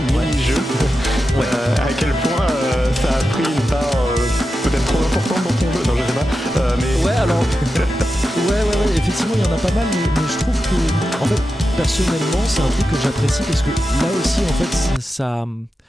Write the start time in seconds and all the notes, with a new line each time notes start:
Already playing: C3 G3 A3
0.09 A1 A3 B3, kick, closed hi-hat, ride
0.22 E4, high conga
0.33 kick, closed hi-hat, open hi-hat
0.46 A1, closed hi-hat
0.56 snare, clap, closed hi-hat, ride, high conga
0.69 C4 E4 G4 A4, snare, closed hi-hat
0.80 A1, snare, closed hi-hat, ride, low conga
0.93 closed hi-hat, high conga
1.04 G1 C4 E4 G4 A4, closed hi-hat, ride
1.17 snare
1.29 A2 G4, kick, closed hi-hat, ride, high conga
1.41 G3, snare, closed hi-hat
1.52 snare, clap, closed hi-hat, ride
1.65 A2, ride, high conga
1.76 D4, kick, closed hi-hat, ride
1.89 snare, closed hi-hat
2.01 A1 A3, kick, closed hi-hat, ride
2.14 E4, high conga
2.24 snare, closed hi-hat, ride
2.38 A1, kick, closed hi-hat
2.48 snare, clap, closed hi-hat, ride, high conga
2.61 C4 E4 G4 A4, snare, closed hi-hat
2.72 A1, kick, closed hi-hat, ride, low conga
2.85 closed hi-hat, high conga
2.96 G1 C4, closed hi-hat, ride
3.10 snare
3.20 A2 G4, closed hi-hat, ride, high conga, low conga
3.33 G3 C4 E4 G4 A4, closed hi-hat, low conga
3.45 clap, closed hi-hat, ride
3.57 A2 C4 E4 G4 A4, snare, high conga
3.68 D4, kick, closed hi-hat, ride
3.81 snare, closed hi-hat
3.92 A1 A3, kick, closed hi-hat, ride
4.05 E4, high conga
4.17 kick, closed hi-hat, open hi-hat
4.29 A1, closed hi-hat
4.40 snare, clap, closed hi-hat, ride, high conga
4.53 C4 E4 G4 A4, snare, closed hi-hat
4.64 A1, snare, closed hi-hat, ride, low conga
4.77 snare, closed hi-hat, high conga
4.88 G1 C4 E4 G4 A4, closed hi-hat, ride
5.01 snare
5.12 A2 G4, snare, closed hi-hat, ride, high conga
5.25 G3, snare, closed hi-hat, ride
5.36 snare, clap, closed hi-hat, ride
5.49 A2, snare, ride, high conga
5.60 D4, kick, closed hi-hat, ride
5.73 snare, closed hi-hat
5.84 A1 A3, kick, closed hi-hat, ride
5.97 E4, high conga
6.08 snare, closed hi-hat, ride
6.21 A1, kick, closed hi-hat
6.32 snare, clap, closed hi-hat, ride, high conga
6.45 C4 E4 G4 A4, snare, closed hi-hat
6.56 A1, kick, closed hi-hat, ride, low conga
6.69 closed hi-hat, high conga
6.80 A1 C4, kick, closed hi-hat, open hi-hat
7.04 A2 A3, snare, closed hi-hat, high conga, low conga
7.17 A3 C4 E4 G4 A4, kick, closed hi-hat, ride, low conga
7.29 snare, clap, closed hi-hat
7.41 A1 C4 E4 G4 A4, snare, closed hi-hat, high conga
7.52 C4, kick, closed hi-hat, ride
7.66 snare, closed hi-hat
7.75 A1 A3 E4, kick, closed hi-hat, ride
7.89 E4, high conga
8.00 kick, closed hi-hat, open hi-hat
8.14 A1, closed hi-hat
8.23 snare, clap, closed hi-hat, ride, high conga
8.37 C4 E4 G4 A4, snare, closed hi-hat
8.48 A1, snare, closed hi-hat, ride, low conga
8.62 closed hi-hat, high conga
8.72 G1 C4 E4 G4 A4, closed hi-hat, ride
8.85 snare
8.96 A2 G4, kick, closed hi-hat, ride, high conga
9.09 G3, snare, closed hi-hat
9.20 A4, snare, clap, closed hi-hat, ride
9.33 A2 A4, ride, high conga
9.44 D4 D5, kick, closed hi-hat, ride
9.57 D5, snare, closed hi-hat
9.68 A1 A3, kick, closed hi-hat, ride
9.81 E4, high conga
9.92 snare, closed hi-hat, ride
10.05 A1, kick, closed hi-hat
10.16 snare, clap, closed hi-hat, ride, high conga
10.29 C4 E4 G4 A4, snare, closed hi-hat
10.40 A1 E5, kick, closed hi-hat, ride, low conga
10.53 snare, closed hi-hat, high conga
10.64 G1 C4, closed hi-hat, ride
10.77 snare
10.88 A2 G4, closed hi-hat, ride, high conga, low conga
11.01 G3 C4 E4 G4 A4 E5, closed hi-hat, low conga
11.12 E5, clap, closed hi-hat, ride
11.25 A2 C4 E4 G4 A4, snare, high conga
11.37 D4, kick, closed hi-hat, ride
11.49 closed hi-hat
11.60 A1 A3, kick, closed hi-hat, ride
11.73 E4, high conga
11.84 kick, closed hi-hat, open hi-hat
11.97 A1, closed hi-hat
12.08 snare, clap, closed hi-hat, ride, high conga
12.21 C4 E4 G4 A4, snare, closed hi-hat
12.33 A1, closed hi-hat, ride, low conga
12.45 closed hi-hat, high conga
12.56 G1 C4 E4 G4 A4, closed hi-hat, ride
12.69 snare
12.81 A2 G4, kick, closed hi-hat, ride, high conga
12.93 G3, snare, closed hi-hat
13.04 A4, snare, clap, closed hi-hat, ride
13.18 A2 A4, ride, high conga
13.28 D4 D5, kick, closed hi-hat, ride
13.41 D5, snare, closed hi-hat
13.52 A1 A3, kick, closed hi-hat, ride
13.65 E4, high conga
13.77 kick, closed hi-hat, open hi-hat
13.89 A1, closed hi-hat
14.00 snare, clap, closed hi-hat, ride, high conga
14.13 C4 E4 G4 A4, snare, closed hi-hat
14.24 A1 E5, snare, closed hi-hat, ride, low conga
14.37 E5, snare, closed hi-hat, ride, high conga
14.48 E1 C4, closed hi-hat, ride
14.62 snare
14.72 G1 C4 E4 G4 A4 E5, closed hi-hat, ride, high conga, low conga
14.85 G3, closed hi-hat, low conga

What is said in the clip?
mini-jeux. à quel point ça a pris une part peut-être trop importante dans ton jeu. Non, je sais pas. Euh, mais ouais, alors. ouais, ouais, ouais. Effectivement, il y en a pas mal, mais, mais je trouve que, en fait, personnellement, c'est un truc que j'apprécie parce que là aussi, en fait, ça,